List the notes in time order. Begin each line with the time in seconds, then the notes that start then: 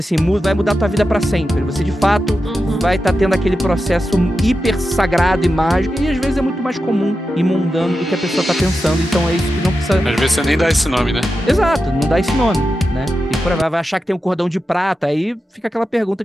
0.18 D2 D3 A3 D4 F4, kick, closed hi-hat
0.44 D2 A3 D4 F4, closed hi-hat
0.57 A3 D4 F4
0.70 D2 F4, closed hi-hat
0.97 D2 A3 D4 E4 F4, kick, closed hi-hat
1.10 A3 D4 F4
1.23 D2 F4, kick, closed hi-hat
1.49 E2 A3 C4 D4 F4, kick, closed hi-hat
1.76 D2 D4, closed hi-hat
2.02 D2 A3 D4 F4, closed hi-hat
2.15 A3 D4 F4
2.28 G1 F3 A#3 D4 G4, kick, closed hi-hat
2.55 G1 A#3 D4 G4, closed hi-hat
2.68 A#3 D4 A4
2.81 G1 F4, closed hi-hat
3.07 G1 A#3 D4 E4 G4, kick, closed hi-hat
3.20 A#3 D4 G4
3.33 G1 F4, closed hi-hat
3.60 A1 A#3 C4 D4 G4, closed hi-hat
3.86 G1 D4, closed hi-hat
4.12 G1 A#3 D4 G4, closed hi-hat
4.26 A#3 D4 F4
4.39 F1 C4, kick, closed hi-hat
4.65 F1 C4 F4 G4, closed hi-hat
4.78 C4 F4 G4
4.91 F1 F4, closed hi-hat
5.18 F1 C4 E4 F4 G4, kick, closed hi-hat
5.31 C4 F4 G4
5.44 F1 F4, kick, closed hi-hat
5.70 G1 C4 F4 A4, kick, closed hi-hat
5.97 F1 D4, closed hi-hat
6.23 F1 C4 D4 F4 G4, closed hi-hat
6.36 C4 F4 G4
6.49 E3 C4 D4
6.76 C4 D4 E4 G4
6.89 C4 E4 G4
7.02 E4
7.28 C4 D4 E4 A#4
7.41 C4 E4 G4
7.55 E4, reverse cymbal
7.81 C4 E4 A#4
8.07 D4
8.34 C4 D4 E4 A4
8.47 C4 E4 G4
8.60 D2 D3 A3 F4, kick, closed hi-hat, crash, downlifter
8.86 D2 A3 D4 F4, closed hi-hat
9.12 D2, snare, closed hi-hat
9.39 D2 A3 D4 F4, kick, closed hi-hat
9.65 D2, kick, closed hi-hat
9.92 E2 A3 D4 G4, kick, closed hi-hat
10.18 D2, snare, closed hi-hat
10.44 D2 A3 D4 G4, closed hi-hat
10.70 G1 F3 A#3 G4, kick, closed hi-hat
10.97 G1 A#3 D4 G4, closed hi-hat
11.23 G1, snare, closed hi-hat
11.49 G1 A#3 D4 G4 D5, kick, closed hi-hat
11.76 G1 F5, closed hi-hat
12.02 A1 A#3 D4 G4 G5, closed hi-hat
12.28 G1 A5, snare, closed hi-hat
12.55 G1 A#3 D4 G4 A5, closed hi-hat
12.81 F1 C4, kick, closed hi-hat
13.07 F1 C4 F4 G4, closed hi-hat
13.34 F1, snare, closed hi-hat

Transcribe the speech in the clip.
assim, mu- vai mudar tua vida pra sempre. Você de fato Uhum. vai estar tendo aquele processo hiper sagrado e mágico, e às vezes é muito mais comum e mundano do que a pessoa tá pensando, então é isso que não precisa. Às vezes você nem dá esse nome, né? Exato, não dá esse nome. Né? E por aí vai, achar que tem um cordão de prata, aí fica aquela pergunta